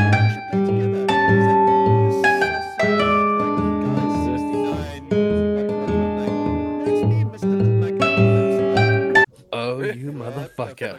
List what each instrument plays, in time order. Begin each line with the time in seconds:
Already playing: steel-string acoustic guitar G#2, mandolin G#5
0.12 steel-string acoustic guitar A2, mandolin G5
0.53 steel-string acoustic guitar G3
0.68 steel-string acoustic guitar A2
1.09 steel-string acoustic guitar C#4, mandolin A5
1.28 steel-string acoustic guitar A2 G3
1.67 steel-string acoustic guitar C#4
1.86 steel-string acoustic guitar A2
2.24 steel-string acoustic guitar G4, mandolin G#5
2.41 steel-string acoustic guitar E2, mandolin G5
2.79 steel-string acoustic guitar G#3, mandolin E5
2.99 steel-string acoustic guitar E2, mandolin D5
3.39 steel-string acoustic guitar D4
3.57 steel-string acoustic guitar E2 G#3
3.97 steel-string acoustic guitar D4
4.14 steel-string acoustic guitar E2
4.53 steel-string acoustic guitar G#4
4.72 steel-string acoustic guitar E2
5.11 steel-string acoustic guitar G#3
5.30 steel-string acoustic guitar E2
5.69 steel-string acoustic guitar D4
5.87 steel-string acoustic guitar E2 G#3
6.27 steel-string acoustic guitar D4
6.46 steel-string acoustic guitar E2
6.86 steel-string acoustic guitar G#4
7.03 steel-string acoustic guitar A2
7.42 steel-string acoustic guitar G3
7.60 steel-string acoustic guitar A2
8.00 steel-string acoustic guitar C#4, mandolin E5
8.17 steel-string acoustic guitar A2 G3
8.59 steel-string acoustic guitar C#4
8.75 steel-string acoustic guitar A2, mandolin G5
9.15 steel-string acoustic guitar G4, mandolin A5